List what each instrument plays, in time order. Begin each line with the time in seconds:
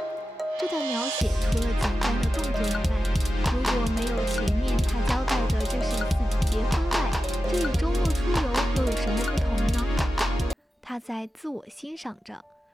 Already playing: grand piano F3 D#4 G4 G#4
0.00 kalimba D#5
0.40 kalimba D#5, reverse cymbal
0.60 kalimba D#5
0.80 kalimba D#5
1.01 kalimba D#5
1.21 808-style bass F1, string section F3 D#4 G4 G#4, supersaw synth G#3 D#4 F4 G4 C5, kalimba D#5, kick, closed hi-hat, crash, sub drop
1.42 closed hi-hat
1.52 supersaw synth G#3 F4 G4 C5, kick, closed hi-hat
1.57 closed hi-hat
1.62 closed hi-hat
1.82 supersaw synth G#3 F4 G4 C5, kick, clap, closed hi-hat
2.03 supersaw synth G#3 D#4 F4 G4 C5, clap, closed hi-hat
2.23 supersaw synth G#3 D#4 F4 G4 C5, kick, closed hi-hat
2.34 kalimba C#5, closed hi-hat
2.39 closed hi-hat
2.44 closed hi-hat
2.54 supersaw synth G#3 D#4 F4 G4 C5, kalimba D#5
2.64 closed hi-hat, open hi-hat
2.71 closed hi-hat, high woodblock
2.84 808-style bass F1, supersaw synth C5, kalimba C5, kick, closed hi-hat
3.05 closed hi-hat
3.16 supersaw synth G#3 D#4 F4 G4 C5, kick, closed hi-hat
3.20 closed hi-hat
3.25 closed hi-hat
3.46 supersaw synth G#3 D#4 F4 G4 C5, kick, clap, closed hi-hat
3.66 supersaw synth G#3 D#4 F4 G4 C5, clap, closed hi-hat
3.86 supersaw synth G#3 D#4 F4 G4 C5, kick, closed hi-hat
3.97 kalimba A#4, closed hi-hat
4.02 closed hi-hat
4.07 closed hi-hat
4.17 supersaw synth G#3 D#4 F4 G4 C5, kalimba C5
4.27 closed hi-hat, open hi-hat
4.34 closed hi-hat, high woodblock
4.48 808-style bass F1, supersaw synth G#3 G4, kalimba D#5, kick, closed hi-hat
4.68 closed hi-hat
4.79 supersaw synth G#3 D#4 F4 G4 C5, kick, closed hi-hat
4.84 closed hi-hat
4.89 closed hi-hat
5.09 supersaw synth G#3 D#4 F4 G4 C5, kick, clap, closed hi-hat
5.29 supersaw synth G#3 D#4 F4 G4 C5, clap, closed hi-hat
5.50 supersaw synth G#3 D#4 F4 G4 C5, kick, closed hi-hat
5.60 kalimba C#5, closed hi-hat
5.65 closed hi-hat
5.70 closed hi-hat
5.81 supersaw synth G#3 D#4 F4 G4 C5, kalimba D#5
5.91 closed hi-hat, open hi-hat
5.97 closed hi-hat, high woodblock
6.11 808-style bass F1, supersaw synth G#3 D#4 F4 G4 C5, kalimba G5, kick, closed hi-hat
6.31 closed hi-hat
6.42 supersaw synth G#3 D#4 F4 G4 C5, kick, closed hi-hat
6.47 closed hi-hat
6.52 closed hi-hat
6.72 kick, clap, closed hi-hat
6.93 supersaw synth G#3 D#4 F4 G4 C5, clap, closed hi-hat
7.13 supersaw synth G#3 D#4 F4 G4 C5, kick, clap, closed hi-hat
7.24 kalimba C#5, closed hi-hat
7.29 closed hi-hat
7.34 closed hi-hat
7.44 supersaw synth G#3 D#4 F4 G4 C5, kalimba C5
7.54 closed hi-hat, open hi-hat
7.61 closed hi-hat, high woodblock
7.72 808-style bass F1, supersaw synth A#3 D#4 F4 G#4 C#5, string section A#3 C#4 F4, grand piano C#4 F4 A#4, kalimba F5, kick, closed hi-hat
7.95 closed hi-hat
8.05 supersaw synth A#3 D#4 F4 G#4 C#5, kick, closed hi-hat
8.10 closed hi-hat
8.15 closed hi-hat
8.35 supersaw synth A#3 D#4 F4 G#4 C#5, kick, clap, closed hi-hat
8.56 supersaw synth A#3 D#4 F4 G#4 C#5, clap, closed hi-hat
8.75 supersaw synth A#3 D#4 F4 G#4 C#5, grand piano C#4 F4 A#4, kick, closed hi-hat
8.86 grand piano C#4 F4 A#4, kalimba D#5, closed hi-hat
8.92 closed hi-hat
8.97 closed hi-hat
9.07 supersaw synth A#3 D#4 F4 G#4 C#5, kalimba F5
9.16 grand piano C#4 F4 A#4, open hi-hat
9.21 closed hi-hat
9.24 closed hi-hat, high woodblock
9.36 808-style bass F1, supersaw synth A#3 F4 G#4 C#5, grand piano C#4 F4, kalimba D#5, kick, closed hi-hat
9.40 grand piano A#4
9.58 closed hi-hat
9.69 supersaw synth A#3 D#4 F4 G#4 C#5, kick, closed hi-hat
9.74 closed hi-hat
9.78 closed hi-hat
9.99 supersaw synth A#3 D#4 F4 G#4 C#5, kick, clap, closed hi-hat
10.19 supersaw synth A#3 D#4 F4 G#4 C#5, clap, closed hi-hat
10.39 supersaw synth A#3 D#4 F4 G#4 C#5, grand piano C#4 F4 A#4, kick, closed hi-hat
10.49 grand piano C#4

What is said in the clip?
这段描写除了简单的动作以外，如果没有前面他交代的这是一次结婚外，这与周末出游又有什么不同呢？他在自我欣赏着，